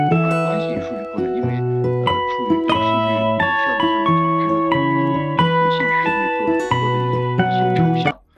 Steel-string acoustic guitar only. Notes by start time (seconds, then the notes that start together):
Already playing: D3
0.11 E3 A4
0.31 B4
0.76 muted steel-string acoustic guitar stroke
1.18 F#4
1.43 B2
1.84 B4
2.10 muted steel-string acoustic guitar stroke
2.50 E4
2.74 A2 C#5
3.41 muted steel-string acoustic guitar stroke
3.82 E4
4.08 E3
4.49 C#5
4.74 C#3
5.14 D3
5.39 E3 B4
6.07 muted steel-string acoustic guitar stroke
6.47 E4
6.59 F#4
6.71 B2
7.13 B4
7.38 F#3
7.78 E3
8.04 D3 A4